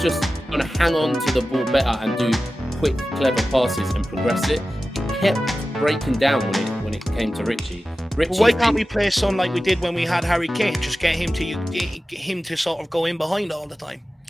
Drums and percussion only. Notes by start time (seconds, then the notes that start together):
0.09 closed hi-hat
0.22 kick, snare, clap, closed hi-hat
0.35 closed hi-hat
0.62 closed hi-hat
0.75 kick, closed hi-hat
0.88 closed hi-hat
1.14 closed hi-hat
1.27 kick, snare, clap, closed hi-hat
1.41 closed hi-hat
1.67 closed hi-hat
1.80 kick, closed hi-hat
1.93 closed hi-hat
2.20 closed hi-hat
2.33 kick, snare, clap, closed hi-hat
2.46 closed hi-hat
2.72 closed hi-hat
2.85 kick, closed hi-hat
2.99 closed hi-hat
3.25 closed hi-hat
3.38 kick, snare, clap, closed hi-hat
3.51 closed hi-hat
3.78 closed hi-hat
3.90 kick, closed hi-hat
4.04 closed hi-hat
4.30 closed hi-hat
4.43 kick, snare, clap, closed hi-hat
4.56 closed hi-hat
4.83 closed hi-hat
4.96 closed hi-hat
5.09 closed hi-hat
5.35 closed hi-hat
5.48 snare, clap, closed hi-hat
5.61 closed hi-hat
5.88 closed hi-hat
6.01 closed hi-hat
6.14 closed hi-hat
6.41 closed hi-hat
6.54 snare, clap, closed hi-hat
6.67 closed hi-hat
6.93 closed hi-hat
7.06 kick, closed hi-hat
7.20 closed hi-hat
7.46 closed hi-hat
7.59 finger snap, kick, closed hi-hat
7.72 closed hi-hat
7.99 closed hi-hat
8.11 kick, closed hi-hat
8.25 closed hi-hat
8.51 closed hi-hat
8.64 finger snap, kick, closed hi-hat
8.77 closed hi-hat
9.04 closed hi-hat
9.17 kick, closed hi-hat
9.30 closed hi-hat
9.56 closed hi-hat
9.69 finger snap, kick, closed hi-hat
9.82 closed hi-hat
10.09 closed hi-hat
10.22 kick, closed hi-hat
10.35 closed hi-hat
10.62 closed hi-hat
10.75 finger snap, kick, closed hi-hat
10.88 closed hi-hat
11.14 closed hi-hat
11.27 kick, closed hi-hat
11.41 closed hi-hat
11.67 closed hi-hat
11.80 finger snap, kick, closed hi-hat